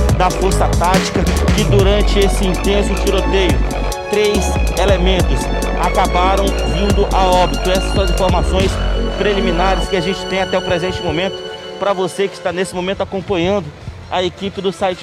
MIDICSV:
0, 0, Header, 1, 8, 480
1, 0, Start_track
1, 0, Key_signature, 3, "minor"
1, 0, Tempo, 425532
1, 102, Time_signature, 4, 2, 24, 8
1, 16912, End_track
2, 0, Start_track
2, 0, Title_t, "Violin section"
2, 0, Program_c, 0, 48
2, 2021, Note_on_c, 0, 78, 98
2, 2651, Note_off_c, 0, 78, 0
2, 2742, Note_on_c, 0, 81, 93
2, 3371, Note_off_c, 0, 81, 0
2, 3462, Note_on_c, 0, 81, 95
2, 4091, Note_off_c, 0, 81, 0
2, 4182, Note_on_c, 0, 80, 102
2, 5772, Note_off_c, 0, 80, 0
2, 5861, Note_on_c, 0, 81, 97
2, 6491, Note_off_c, 0, 81, 0
2, 6580, Note_on_c, 0, 85, 98
2, 7211, Note_off_c, 0, 85, 0
2, 7301, Note_on_c, 0, 89, 95
2, 7931, Note_off_c, 0, 89, 0
2, 8021, Note_on_c, 0, 89, 100
2, 9611, Note_off_c, 0, 89, 0
2, 9700, Note_on_c, 0, 90, 98
2, 14398, Note_off_c, 0, 90, 0
2, 16912, End_track
3, 0, Start_track
3, 0, Title_t, "Ambient pad"
3, 0, Program_c, 1, 92
3, 0, Note_on_c, 1, 68, 89
3, 0, Note_on_c, 1, 71, 74
3, 0, Note_on_c, 1, 74, 80
3, 0, Note_on_c, 1, 85, 78
3, 2021, Note_off_c, 1, 68, 0
3, 2022, Note_off_c, 1, 74, 0
3, 2025, Note_on_c, 1, 66, 85
3, 2322, Note_on_c, 1, 73, 81
3, 2388, Note_on_c, 1, 69, 78
3, 3389, Note_on_c, 1, 78, 75
3, 3430, Note_off_c, 1, 85, 0
3, 3863, Note_off_c, 1, 71, 0
3, 9686, Note_off_c, 1, 66, 0
3, 9700, Note_on_c, 1, 66, 73
3, 9702, Note_off_c, 1, 69, 0
3, 9702, Note_off_c, 1, 73, 0
3, 9702, Note_off_c, 1, 78, 0
3, 9776, Note_on_c, 1, 69, 70
3, 9851, Note_on_c, 1, 73, 73
3, 9917, Note_on_c, 1, 81, 71
3, 14398, Note_off_c, 1, 66, 0
3, 14398, Note_off_c, 1, 69, 0
3, 14398, Note_off_c, 1, 81, 0
3, 14399, Note_off_c, 1, 73, 0
3, 16912, End_track
4, 0, Start_track
4, 0, Title_t, "Analog synth pad"
4, 0, Program_c, 2, 89
4, 0, Note_on_c, 2, 56, 79
4, 0, Note_on_c, 2, 68, 70
4, 0, Note_on_c, 2, 71, 72
4, 0, Note_on_c, 2, 74, 86
4, 1976, Note_off_c, 2, 56, 0
4, 1976, Note_off_c, 2, 68, 0
4, 1976, Note_off_c, 2, 71, 0
4, 1977, Note_off_c, 2, 74, 0
4, 2022, Note_on_c, 2, 54, 75
4, 2022, Note_on_c, 2, 66, 69
4, 2022, Note_on_c, 2, 69, 66
4, 2022, Note_on_c, 2, 73, 82
4, 9657, Note_off_c, 2, 54, 0
4, 9657, Note_off_c, 2, 66, 0
4, 9657, Note_off_c, 2, 69, 0
4, 9657, Note_off_c, 2, 73, 0
4, 9699, Note_on_c, 2, 54, 73
4, 9699, Note_on_c, 2, 69, 70
4, 9699, Note_on_c, 2, 73, 83
4, 9700, Note_on_c, 2, 66, 66
4, 14398, Note_off_c, 2, 54, 0
4, 14398, Note_off_c, 2, 66, 0
4, 14398, Note_off_c, 2, 69, 0
4, 14398, Note_off_c, 2, 73, 0
4, 16912, End_track
5, 0, Start_track
5, 0, Title_t, "Detuned saw bass"
5, 0, Program_c, 3, 39
5, 582, Note_on_c, 3, 32, 96
5, 1044, Note_off_c, 3, 32, 0
5, 16912, End_track
6, 0, Start_track
6, 0, Title_t, "Wobble bass"
6, 0, Program_c, 4, 39
6, 101, Note_on_c, 4, 32, 101
6, 563, Note_off_c, 4, 32, 0
6, 1301, Note_on_c, 4, 38, 102
6, 1648, Note_off_c, 4, 38, 0
6, 1668, Note_on_c, 4, 32, 99
6, 2004, Note_off_c, 4, 32, 0
6, 2022, Note_on_c, 4, 30, 101
6, 2484, Note_off_c, 4, 30, 0
6, 2502, Note_on_c, 4, 30, 93
6, 2964, Note_off_c, 4, 30, 0
6, 2983, Note_on_c, 4, 33, 96
6, 3924, Note_off_c, 4, 33, 0
6, 3942, Note_on_c, 4, 30, 92
6, 4404, Note_off_c, 4, 30, 0
6, 4901, Note_on_c, 4, 37, 94
6, 5123, Note_off_c, 4, 37, 0
6, 5142, Note_on_c, 4, 33, 96
6, 5489, Note_off_c, 4, 33, 0
6, 5509, Note_on_c, 4, 33, 94
6, 5844, Note_off_c, 4, 33, 0
6, 5862, Note_on_c, 4, 30, 98
6, 6324, Note_off_c, 4, 30, 0
6, 6342, Note_on_c, 4, 30, 89
6, 6804, Note_off_c, 4, 30, 0
6, 6822, Note_on_c, 4, 33, 96
6, 7764, Note_off_c, 4, 33, 0
6, 7782, Note_on_c, 4, 30, 98
6, 8244, Note_off_c, 4, 30, 0
6, 8262, Note_on_c, 4, 30, 97
6, 8724, Note_off_c, 4, 30, 0
6, 8741, Note_on_c, 4, 32, 98
6, 8963, Note_off_c, 4, 32, 0
6, 8981, Note_on_c, 4, 30, 89
6, 9444, Note_off_c, 4, 30, 0
6, 9461, Note_on_c, 4, 37, 93
6, 9683, Note_off_c, 4, 37, 0
6, 9701, Note_on_c, 4, 30, 92
6, 11097, Note_off_c, 4, 30, 0
6, 16912, End_track
7, 0, Start_track
7, 0, Title_t, "Impact"
7, 0, Program_c, 5, 103
7, 2022, Note_on_c, 5, 60, 69
7, 3942, Note_off_c, 5, 60, 0
7, 9702, Note_on_c, 5, 60, 60
7, 15073, Note_off_c, 5, 60, 0
7, 16912, End_track
8, 0, Start_track
8, 0, Title_t, "Drums"
8, 101, Note_on_c, 9, 36, 123
8, 102, Note_on_c, 9, 42, 79
8, 214, Note_off_c, 9, 36, 0
8, 215, Note_off_c, 9, 42, 0
8, 342, Note_on_c, 9, 42, 57
8, 342, Note_on_c, 9, 82, 55
8, 455, Note_off_c, 9, 42, 0
8, 455, Note_off_c, 9, 82, 0
8, 469, Note_on_c, 9, 42, 36
8, 581, Note_off_c, 9, 42, 0
8, 581, Note_on_c, 9, 42, 85
8, 694, Note_off_c, 9, 42, 0
8, 821, Note_on_c, 9, 36, 64
8, 822, Note_on_c, 9, 46, 68
8, 934, Note_off_c, 9, 36, 0
8, 935, Note_off_c, 9, 46, 0
8, 949, Note_on_c, 9, 42, 65
8, 1062, Note_off_c, 9, 42, 0
8, 1062, Note_on_c, 9, 38, 118
8, 1062, Note_on_c, 9, 42, 82
8, 1175, Note_off_c, 9, 38, 0
8, 1175, Note_off_c, 9, 42, 0
8, 1189, Note_on_c, 9, 82, 76
8, 1301, Note_on_c, 9, 36, 64
8, 1302, Note_off_c, 9, 82, 0
8, 1414, Note_off_c, 9, 36, 0
8, 1429, Note_on_c, 9, 38, 36
8, 1429, Note_on_c, 9, 42, 57
8, 1541, Note_off_c, 9, 42, 0
8, 1541, Note_on_c, 9, 42, 83
8, 1542, Note_off_c, 9, 38, 0
8, 1654, Note_off_c, 9, 42, 0
8, 1668, Note_on_c, 9, 36, 106
8, 1669, Note_on_c, 9, 38, 54
8, 1669, Note_on_c, 9, 42, 39
8, 1781, Note_off_c, 9, 36, 0
8, 1781, Note_on_c, 9, 46, 101
8, 1781, Note_on_c, 9, 47, 83
8, 1782, Note_off_c, 9, 38, 0
8, 1782, Note_off_c, 9, 42, 0
8, 1894, Note_off_c, 9, 46, 0
8, 1894, Note_off_c, 9, 47, 0
8, 1908, Note_on_c, 9, 45, 85
8, 2021, Note_off_c, 9, 45, 0
8, 2021, Note_on_c, 9, 36, 122
8, 2022, Note_on_c, 9, 42, 79
8, 2134, Note_off_c, 9, 36, 0
8, 2134, Note_off_c, 9, 42, 0
8, 2262, Note_on_c, 9, 42, 53
8, 2374, Note_off_c, 9, 42, 0
8, 2502, Note_on_c, 9, 42, 79
8, 2614, Note_off_c, 9, 42, 0
8, 2742, Note_on_c, 9, 42, 52
8, 2855, Note_off_c, 9, 42, 0
8, 2869, Note_on_c, 9, 42, 60
8, 2981, Note_off_c, 9, 42, 0
8, 2981, Note_on_c, 9, 42, 77
8, 3094, Note_off_c, 9, 42, 0
8, 3349, Note_on_c, 9, 42, 53
8, 3461, Note_off_c, 9, 42, 0
8, 3461, Note_on_c, 9, 42, 81
8, 3574, Note_off_c, 9, 42, 0
8, 3589, Note_on_c, 9, 42, 37
8, 3702, Note_off_c, 9, 42, 0
8, 3941, Note_on_c, 9, 42, 80
8, 3942, Note_on_c, 9, 36, 115
8, 4054, Note_off_c, 9, 42, 0
8, 4055, Note_off_c, 9, 36, 0
8, 4181, Note_on_c, 9, 42, 52
8, 4294, Note_off_c, 9, 42, 0
8, 4421, Note_on_c, 9, 42, 75
8, 4534, Note_off_c, 9, 42, 0
8, 4662, Note_on_c, 9, 42, 51
8, 4774, Note_off_c, 9, 42, 0
8, 4788, Note_on_c, 9, 42, 59
8, 4901, Note_off_c, 9, 42, 0
8, 4902, Note_on_c, 9, 42, 80
8, 5015, Note_off_c, 9, 42, 0
8, 5142, Note_on_c, 9, 36, 60
8, 5255, Note_off_c, 9, 36, 0
8, 5269, Note_on_c, 9, 42, 54
8, 5381, Note_off_c, 9, 42, 0
8, 5381, Note_on_c, 9, 42, 78
8, 5494, Note_off_c, 9, 42, 0
8, 5509, Note_on_c, 9, 36, 102
8, 5509, Note_on_c, 9, 42, 36
8, 5621, Note_off_c, 9, 42, 0
8, 5622, Note_off_c, 9, 36, 0
8, 5861, Note_on_c, 9, 42, 78
8, 5862, Note_on_c, 9, 36, 122
8, 5974, Note_off_c, 9, 36, 0
8, 5974, Note_off_c, 9, 42, 0
8, 6102, Note_on_c, 9, 42, 53
8, 6215, Note_off_c, 9, 42, 0
8, 6342, Note_on_c, 9, 42, 79
8, 6455, Note_off_c, 9, 42, 0
8, 6582, Note_on_c, 9, 42, 51
8, 6695, Note_off_c, 9, 42, 0
8, 6709, Note_on_c, 9, 42, 57
8, 6822, Note_off_c, 9, 42, 0
8, 6822, Note_on_c, 9, 42, 75
8, 6935, Note_off_c, 9, 42, 0
8, 7189, Note_on_c, 9, 42, 52
8, 7302, Note_off_c, 9, 42, 0
8, 7302, Note_on_c, 9, 42, 77
8, 7415, Note_off_c, 9, 42, 0
8, 7429, Note_on_c, 9, 42, 35
8, 7542, Note_off_c, 9, 42, 0
8, 7782, Note_on_c, 9, 36, 116
8, 7782, Note_on_c, 9, 42, 72
8, 7894, Note_off_c, 9, 36, 0
8, 7895, Note_off_c, 9, 42, 0
8, 8022, Note_on_c, 9, 42, 49
8, 8135, Note_off_c, 9, 42, 0
8, 8262, Note_on_c, 9, 42, 72
8, 8375, Note_off_c, 9, 42, 0
8, 8502, Note_on_c, 9, 42, 49
8, 8615, Note_off_c, 9, 42, 0
8, 8630, Note_on_c, 9, 42, 56
8, 8742, Note_off_c, 9, 42, 0
8, 8742, Note_on_c, 9, 42, 74
8, 8855, Note_off_c, 9, 42, 0
8, 8981, Note_on_c, 9, 36, 62
8, 9094, Note_off_c, 9, 36, 0
8, 9109, Note_on_c, 9, 42, 49
8, 9221, Note_off_c, 9, 42, 0
8, 9222, Note_on_c, 9, 42, 75
8, 9335, Note_off_c, 9, 42, 0
8, 9348, Note_on_c, 9, 36, 101
8, 9349, Note_on_c, 9, 42, 34
8, 9461, Note_off_c, 9, 36, 0
8, 9462, Note_off_c, 9, 42, 0
8, 9700, Note_on_c, 9, 38, 101
8, 9700, Note_on_c, 9, 43, 100
8, 9813, Note_off_c, 9, 38, 0
8, 9813, Note_off_c, 9, 43, 0
8, 16912, End_track
0, 0, End_of_file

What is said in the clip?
da Força Tática que durante esse intenso tiroteio, três elementos acabaram vindo a óbito. Essas são as informações preliminares que a gente tem até o presente momento para você que está nesse momento acompanhando a equipe do site